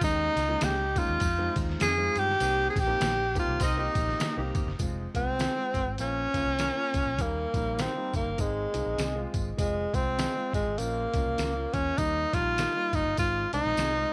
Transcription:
0.01 D#2 G#3 A#3 C#4 D#4, kick, ride, tambourine
0.36 C#2, snare, ride, tambourine
0.49 G#3 A#3 C#4 D#4
0.61 C#2 A#3 C#4 G4 G#4, snare, ride, tambourine
0.96 G#3 A#3 C#4 D#4 F4, kick, ride, tambourine
1.09 D#2
1.20 F2, kick, ride, tambourine
1.38 G#3 C4 D#4 F4
1.56 D#2, kick, ride, tambourine
1.69 snare
1.80 F2 C4 D#4 G#4, snare, ride, tambourine
1.97 G#3 C4 D#4 F4
2.16 G2 G4, ride, tambourine
2.29 snare
2.40 C2 A#3 C4 D#4 G4, ride, tambourine
2.70 G#4
2.76 A#1 G4, kick, snare, ride, tambourine
2.87 A#3 C4 D#4 G4
3.00 A#1 A#3 D#4 G4, snare, ride, tambourine
3.35 A#3 C4 D#4 G4, kick, ride, tambourine
3.39 F4
3.48 C2
3.60 C2 C4 D#4 A#4 D#5, kick, ride, tambourine
3.77 A#3 C4 D#4 G4
3.95 A#1, kick, ride, tambourine
4.09 snare
4.19 A#3 D#4 G4, snare, ride, tambourine
4.37 C2 A#3 C4 D#4 G4
4.55 G1, kick, ride, tambourine
4.66 F#1, snare
4.79 F1 G#3 C4 F4, kick, closed hi-hat, tambourine
5.14 C2 G#3 C4 F4, kick, closed hi-hat, tambourine
5.39 C4 F4 G#4, snare, closed hi-hat, tambourine
5.56 G#3 C4 F4
5.74 G#1, kick, closed hi-hat, tambourine
5.86 G#1
5.98 A#1 A#3 C#4 F4, closed hi-hat, tambourine
6.34 C#2 A#3 C#4 F4, kick, closed hi-hat, tambourine
6.46 C2
6.58 C#4 F4 A#4, snare, closed hi-hat, tambourine
6.75 A#3 C#4 F4
6.94 C#2, kick, closed hi-hat, tambourine
7.06 A#1
7.18 D#2 G3 A#3 D#4, kick, closed hi-hat, tambourine
7.54 A#1 G3 A#3 D#4, kick, closed hi-hat, tambourine
7.78 C4 D#4 G4 A#4, snare, closed hi-hat, tambourine
7.96 G3 A#3 D#4
8.13 G1 A#3, kick, closed hi-hat, tambourine
8.25 G1
8.38 G#1 G#3 C4 D#4, kick, closed hi-hat, tambourine
8.73 C2 G#3 C4 D#4, closed hi-hat, tambourine
8.86 A#1
8.98 C2 C4 D#4 G#4, snare, closed hi-hat, tambourine
9.15 G#3 C4 F4
9.34 G#1, kick, closed hi-hat, tambourine
9.57 F1 G#3 C4 F4, kick, closed hi-hat, tambourine
9.93 C2 G#3 C4 F4, kick, closed hi-hat, tambourine
10.18 C4 F4 G#4, snare, closed hi-hat, tambourine
10.36 G#3 C4 F4
10.53 G#1 G#3, kick, closed hi-hat, tambourine
10.66 G#1
10.78 A#1 A#3 C#4 F4, closed hi-hat, tambourine
11.13 C#2 A#3 C#4 F4, kick, closed hi-hat, tambourine
11.26 C2
11.38 C#2 C#4 F4 A#4, snare, closed hi-hat, tambourine
11.55 A#3 C#4 F4
11.73 E2 C#4, kick, closed hi-hat, tambourine
11.98 D#2 G3 A#3 D#4, kick, closed hi-hat, tambourine
12.33 A#1 G3 A#3 D#4 F4, kick, snare, closed hi-hat, tambourine
12.58 D#4 G4 A#4, snare, closed hi-hat, tambourine
12.76 G3 A#3 D#4
12.93 G1 D#4, kick, closed hi-hat, tambourine
13.05 G1
13.17 G#1 G#3 C4 D#4 F4, kick, closed hi-hat, tambourine
13.53 C2 G#3 C4 D#4, closed hi-hat, tambourine
13.65 A#1, snare
13.77 C2 C4 D#4 G#4, snare, closed hi-hat, tambourine
13.95 G#3 C4 D#4

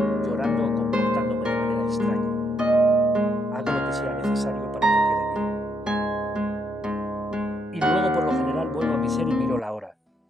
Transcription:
Already playing: D#2 G#3 A#3 C#5 D#5
0.44 A#2
0.93 G#3 C5
1.45 A#2 A#4
2.00 G#3
2.59 A#2 D#5
3.15 G#3
3.66 C#2 F5
4.24 G#3
4.82 G#2 A#5
5.36 G#3
5.86 G#2 G#5
6.35 G#3
6.84 G#2
7.33 G#3
7.81 D#2 F#5
8.30 C4
8.81 A#2
9.30 C4

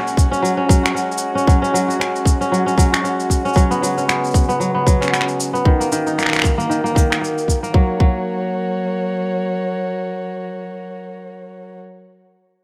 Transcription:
Already playing: F#3 G#3 A#3 C#4 F#4
0.07 cabasa
0.17 kick, cabasa
0.31 C#4, cabasa
0.42 F#3, cabasa
0.57 C#4
0.69 F#3, kick, cabasa
0.83 F#4, finger snap, cabasa
0.95 C#4, cabasa
1.12 cabasa
1.18 cabasa
1.35 C#4, cabasa
1.47 F#3, kick, cabasa
1.62 C#4, cabasa
1.74 F#3, cabasa
1.88 F#4, cabasa
1.99 C#4, finger snap, cabasa
2.16 cabasa
2.25 kick, cabasa
2.41 C#4, cabasa
2.52 F#3, cabasa
2.66 C#4, cabasa
2.78 F#3, kick, cabasa
2.92 F#4, finger snap, cabasa
3.04 C#4, cabasa
3.20 cabasa
3.30 kick, cabasa
3.45 C#4, cabasa
3.48 cabasa
3.53 C#3 F#3 B3, kick, cabasa
3.57 cabasa
3.71 B3, cabasa
3.82 F#3, cabasa
3.98 C#4, cabasa
4.08 B3, finger snap, cabasa
4.24 cabasa
4.26 cabasa
4.31 kick, cabasa
4.35 cabasa
4.44 cabasa
4.49 B3, cabasa
4.60 F#3, cabasa
4.75 B3
4.86 F#3, kick, cabasa
5.01 C#4, finger snap, cabasa
5.08 finger snap
5.13 B3, finger snap, cabasa
5.21 finger snap
5.28 cabasa
5.40 cabasa
5.53 B3, cabasa
5.64 D#3 D#4 A#4, kick
5.80 A#3, cabasa
5.92 D#3, cabasa
6.07 D#4, cabasa
6.18 A#3, finger snap, cabasa
6.23 finger snap
6.26 finger snap
6.29 finger snap
6.33 finger snap, cabasa
6.36 finger snap
6.39 finger snap
6.42 finger snap, kick, cabasa
6.58 A#3, cabasa
6.70 D#3, cabasa
6.84 A#3, cabasa
6.95 D#3, kick, cabasa
7.10 D#4, finger snap, cabasa
7.21 A#3, cabasa
7.38 cabasa
7.48 kick, cabasa
7.63 A#3, cabasa
7.74 F#3 F#4 A#4 C#5, kick
8.00 F#3, kick

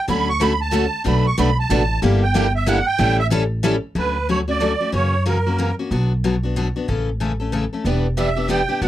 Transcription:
0.08 D2 D3 F#3 A3 C#4 F#4 A4 B5
0.29 C#6
0.40 D3 F#3 A3 C#4 F#4 A4 B5
0.61 A5
0.71 D3 F#3 A3 C#4 F#4 A4
1.04 B1 B2 F#3 A3 D4 F#4 B4 B5
1.26 C#6
1.38 B1 B2 F#3 A3 D4 F#4 B4 B5
1.59 A5
1.70 A1 B2 F#3 A3 D4 F#4 B4
2.02 G1 D3 G3 A#3 E4 G4
2.23 G5
2.34 D3 G3 A#3 E4 G4
2.56 E5
2.66 D3 G3 A#3 E4 G4 F#5
2.87 G5
2.98 A1 E3 G3 C#4 E4 A4
3.20 E5
3.30 E3 G3 C#4 E4 A4
3.63 E3 G3 C#4 E4 A4
3.95 D2 D3 F#3 A3 C#4 F#4 B4
4.29 D3 F#3 A3 C#4 F#4 C#5
4.48 A3 C#4 F#4 D5
4.60 D3 F#3 A3 C#4 F#4
4.80 A3 C#4 F#4
4.92 F#2 C#3 E3 A#3 C#4 F#4 C#5
5.26 C#3 E3 A#3 C#4 F#4 A#4
5.46 A#3 C#4 F#4
5.58 C#3 E3 A#3 C#4 F#4
5.79 A#3 C#4 F#4
5.91 B1 B2 F#3 B3 D4 F#4
6.24 B2 F#3 B3 D4 F#4
6.43 B3 D4 F#4
6.56 B2 F#3 B3 D4 F#4
6.76 B3 D4 F#4
6.88 A1 C#3 E3 A3 C#4 A4
7.20 C#3 E3 A3 C#4 A4
7.40 A3 C#4 A4
7.52 C#3 E3 A3 C#4 A4
7.73 A3 C#4 A4
7.85 E1 E3 G3 B3 D4 E4 G4 B4
8.17 E3 G3 B3 D4 E4 G4 B4 E5
8.36 B3 D4 G4
8.48 E3 G3 B3 D4 E4 G4 B4 G5
8.69 B3 D4 G4
8.82 B1 B2 F#3 B3 D4 F#4 B4 F#5

